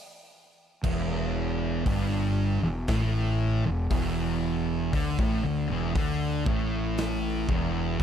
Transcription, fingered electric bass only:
0.84 E1
1.87 G1
2.62 E1
2.88 A1
3.65 E1
3.91 E1
4.93 D2
5.19 A1
5.44 D2
5.70 E1
5.95 D2
6.47 A1
7.49 E1

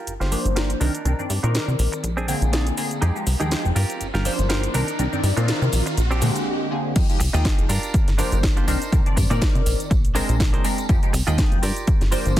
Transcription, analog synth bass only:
0.07 G1
0.20 G1
0.45 G1
0.81 C2
1.05 C2
1.19 G2
1.30 G2
1.43 A#2
1.68 C3
1.79 A#1
2.03 A#1
2.42 A#1
3.02 F2
3.27 C2
3.40 D#2
3.65 F1
3.76 G2
4.00 G1
4.14 G1
4.39 G1
4.74 C2
4.99 C2
5.13 G2
5.23 G2
5.37 A#2
5.62 C3
5.73 A#1
5.97 A#1
6.22 A#2
6.96 F2
7.20 C2
7.34 D#2
7.58 F1
7.69 G2
7.94 G1
8.08 G1
8.32 G1
8.68 C2
8.92 C2
9.06 G2
9.17 G2
9.31 A#2
9.55 C3
9.66 A#1
9.91 A#1
10.29 A#1
10.89 F2
11.14 C2
11.27 D#2
11.52 F1
11.63 G2
11.88 G1
12.01 G1
12.26 G1

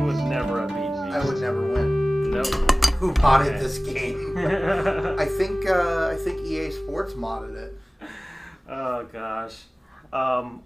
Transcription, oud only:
Already playing: E4
0.18 D4
0.26 D4
0.33 D4
0.39 D4
0.48 D4
0.56 D4
0.69 D4
1.20 G4
3.22 G4

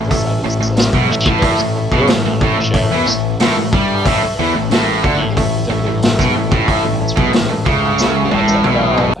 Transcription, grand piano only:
0.10 A4 C#5 E5
0.43 A4 C#5 E5
0.76 A4 C#5 E5
1.10 A4 C#5 E5
1.43 A4 C#5 E5
1.75 A4 C#5 E5
2.08 A4 C#5 E5
2.40 A4 C#5 E5
2.73 A4 C#5 E5
3.06 A4 C#5 E5
3.40 A4 C#5 E5
3.71 A4 C#5 E5
4.04 A4 C#5 E5
4.37 A4 C#5 E5
4.70 A4 C#5 E5
5.04 A4 C#5 E5
5.36 A4 C#5 E5
5.69 A4 C#5 E5
6.03 A4 C#5 E5
6.35 A4 C#5 E5
6.68 A4 C#5 E5
7.00 A4 C#5 E5
7.33 A4 C#5 E5
7.67 A4 C#5 E5
7.99 A4 C#5 E5
8.33 A4 C#5 E5
8.66 A4 C#5 E5 G5
8.98 A4 C#5 E5 A5

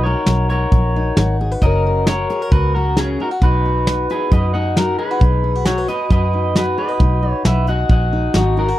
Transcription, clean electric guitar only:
0.03 A#4 C#5
0.50 A#4 C#5
1.63 A#4 D#5
2.07 A#4 C#5
2.52 F#4 B4
2.75 F#4 A#4
2.99 C#4 G#4
3.22 F#4 A#4
3.43 F#4 B4
4.11 G#4 B4
4.33 B4 D#5
4.54 D#5 F#5
4.77 F#4 A#4
4.99 G#4 B4
5.66 F#4 C#5
5.88 B4 D#5
6.12 B4 D#5
6.57 F#4 B4
6.78 B4 D#5
7.31 C#5
7.46 B4 E5
7.68 D#5 F#5
7.91 D#5 F#5
8.36 D#4 F#4
8.59 F#4 A#4

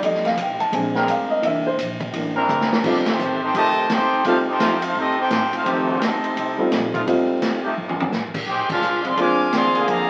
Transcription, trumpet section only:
2.86 A#3 D#4 G4 D5
2.99 A#4
3.09 A3 D#4 G4 C5
3.44 D#4 A4 C5 G5
3.56 G4 C5 D#5 A5
3.93 D#4 A4 C5 G5
4.26 D#4 A4 C5 F5
4.49 D#4 A4 C5 G5
4.84 D#4 A4 C5 F5
4.98 C4 G4 A4 D#5
5.20 D#4 A4 C5 G5
5.55 D#4 A4 C5 F5
5.69 A3 D#4 G4 C5
6.03 C4 G4 A4 D#5
8.48 D#4 G#4 C5 G5
8.71 D4 G#4 C5 F5
9.06 G#4 D5 F5 C6
9.20 C5 F5 G#5 D6
9.56 G#4 D5 F5 C6
9.89 G#4 D5 F5 A#5

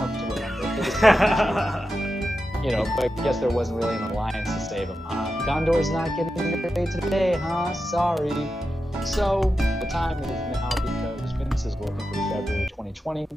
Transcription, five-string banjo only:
0.63 A3 C#4 E4
1.27 A3 C#4 E4
1.91 B3 D4 G4
2.54 B3 D4 G4
3.18 A3 C#4 E4
3.82 A3 C#4 E4
4.47 A3 C#4 E4
5.11 A3 C#4 E4
5.75 B3 D4 G4
6.39 B3 D4 G4
7.02 B3 D4 G4
7.66 B3 D4 G4
8.30 A3 C#4 E4
8.94 A3 C#4 E4

